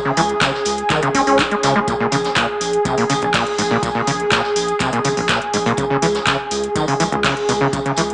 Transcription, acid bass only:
0.05 C#3
0.17 E3
0.41 C#3
0.90 D#3
1.03 C#3
1.15 C#4
1.27 C#4
1.39 E4
1.51 G#3
1.63 C#3
1.76 G#3
1.88 A#2
2.00 A#2
2.12 C#3
2.36 A#2
2.85 C3
2.98 A#2
3.10 C#3
3.22 A#1
3.34 A#2
3.58 G#2
3.71 A#2
3.83 A#2
3.95 A#2
4.07 C#3
4.32 A#2
4.80 C3
4.93 A#2
5.05 C#3
5.17 A#1
5.29 A#2
5.54 G#2
5.66 A#2
5.78 C#3
5.90 C#3
6.02 E3
6.27 C#3
6.76 D#3
6.88 C#3
7.00 E3
7.12 C#2
7.24 C#3
7.49 B2
7.61 C#3
7.73 C#3
7.86 C#3
7.97 E3

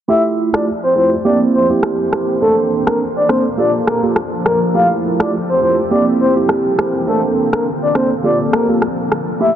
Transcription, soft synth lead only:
0.09 E5
0.54 D5
0.83 C5
0.96 C5
1.25 D5
1.54 C5
2.42 A4
2.87 A#4
3.16 D5
3.29 C5
3.58 D5
3.88 A#4
4.46 A#4
4.75 F5
5.20 D5
5.49 C5
5.62 C5
5.91 D5
6.20 C5
7.08 A4
7.53 A#4
7.82 D5
7.95 C5
8.24 D5
8.53 A#4
9.41 E5

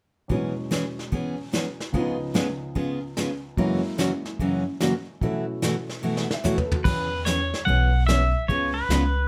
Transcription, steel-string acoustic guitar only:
0.29 E3 B3 C#4 G#4
0.71 E3 B3 C#4 G#4
1.12 E3 B3 C#4 G#4
1.53 E3 B3 C#4 G#4
1.94 C#3 G#3 B3 F4 G#4
2.34 C#3 G#3 B3 F4 G#4
2.75 C#3 G#3 B3 F4 G#4
3.17 C#3 G#3 B3 F4 G#4
3.58 F#2 C#3 E3 A#3 C#4 F#4
3.98 F#2 C#3 E3 A#3 C#4 F#4
4.40 F#2 C#3 E3 A#3 C#4 F#4
4.80 F#2 C#3 E3 A#3 C#4 F#4
5.22 B2 E3 A3 E4 F#4
5.62 B2 E3 A3 E4 F#4
6.03 B2 E3 A3 E4 F#4
6.44 B2 E3 A3 E4 F#4
6.85 E3 B3 C#4 G#4
7.26 E3 B3 C#4 G#4
7.68 E3 B3 C#4 G#4
8.08 E3 B3 C#4 G#4
8.50 C#3 G#3 B3 F4 G#4
8.91 C#3 G#3 B3 F4 G#4

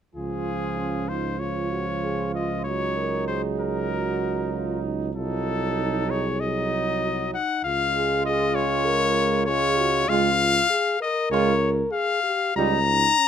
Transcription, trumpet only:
0.15 G#4
1.09 C5
1.40 C#5
2.35 D#5
2.64 C#5
3.27 C5
3.60 A#4
5.15 A4
6.10 C#5
6.40 D#5
7.34 F#5
7.64 F5
8.25 D#5
8.55 C#5
9.46 C#5
10.09 F5
11.02 D#5
11.31 C#5
11.93 F5
12.57 A#5

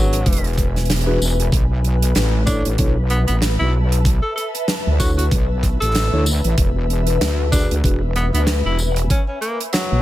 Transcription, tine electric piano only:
Already playing: D4 F#4 G#4 B4
1.07 D4 F#4 G#4 B4
2.47 D4 E4 A4 C#5
2.79 D4 E4 A4 C#5
5.00 D4 E4 A4 C#5
6.13 D4 E4 A4 C#5
7.52 D4 F#4 G#4 B4
7.85 D4 F#4 G#4 B4

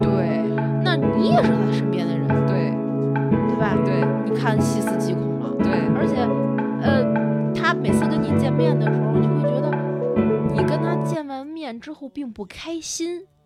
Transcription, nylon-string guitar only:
0.00 A3 C#4 E4 G#4 B4
1.02 A3 C#4 E4 G#4 B4
1.42 A3 C#4 E4 G#4
1.47 B4
2.28 A3 C#4 E4 G#4
2.33 B4
3.31 A3 C#4 E4 G#4 B4
3.70 A3 C#4 E4 G#4
3.75 B4
4.56 A3 C#4 E4 G#4
4.61 B4
5.59 A3 C#4 E4 G#4 B4
6.00 A3 C#4 E4 G#4 B4
6.15 A3 C#4 E4 G#4
6.19 B4
6.85 A3 D4 E4 F#4
6.89 B4
7.88 A3 D4 E4 F#4 B4
8.28 A3 D4 E4 F#4
8.33 B4
9.14 A3 D4 E4 F#4
9.18 B4
10.16 A3 D4 E4 F#4 B4
10.56 A3 D4 E4 F#4
10.61 B4

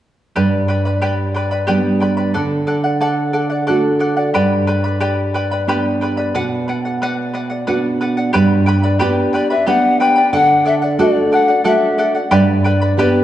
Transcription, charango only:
0.36 G4 B4 D5 G5 B5
0.68 B4 D5 G5 B5
0.85 B4 D5 B5
1.01 G4 B4 D5 G5 B5
1.35 B4 D5 G5 B5
1.51 B4 D5 B5
1.67 G4 B4 D5 G5 B5
2.00 B4 D5 G5 B5
2.17 B4 D5 B5
2.34 A4 D5 F#5
2.67 A4 D5 F#5
2.84 D5 F#5
3.01 A4 D5 F#5
3.33 A4 D5 F#5
3.50 D5 F#5
3.67 A4 D5 F#5
3.99 A4 D5 F#5
4.17 D5 F#5
4.34 G4 B4 D5 G5 B5
4.67 B4 D5 G5 B5
4.84 B4 D5 B5
5.00 G4 B4 D5 G5 B5
5.34 B4 D5 G5 B5
5.51 B4 D5 B5
5.68 G4 B4 D5 G5 B5
6.01 B4 D5 G5 B5
6.17 B4 D5 B5
6.35 B4 D5 F#5
6.68 B4 D5 F#5
6.85 D5 F#5
7.02 B4 D5 F#5
7.34 B4 D5 F#5
7.50 D5 F#5
7.67 B4 D5 F#5
8.01 B4 D5 F#5
8.17 D5 F#5
8.33 G4 B4 D5 G5 B5
8.66 B4 D5 G5 B5
8.83 B4 D5 B5
8.99 G4 B4 D5 G5 B5
9.33 B4 D5 G5 B5
9.50 B4 D5 B5
9.67 G4 B4 D5 B5
10.00 B4 D5 G5 B5
10.16 B4 D5 B5
10.33 A4 D5 F#5
10.65 A4 D5 F#5
10.82 D5 F#5
10.99 A4 D5 F#5
11.32 A4 D5 F#5
11.48 D5 F#5
11.64 A4 D5 F#5
11.98 A4 D5 F#5
12.15 D5 F#5
12.31 G4 B4 D5 G5 B5
12.64 B4 D5 G5 B5
12.81 B4 D5 B5
12.99 G4 B4 D5 G5 B5

